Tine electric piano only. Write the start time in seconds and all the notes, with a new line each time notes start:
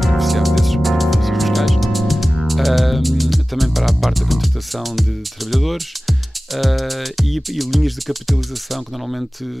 0.01 F#3 A#3 C4 F4
0.85 F#3 A#3 C4 F4
1.39 F#3 A#3 C4 F4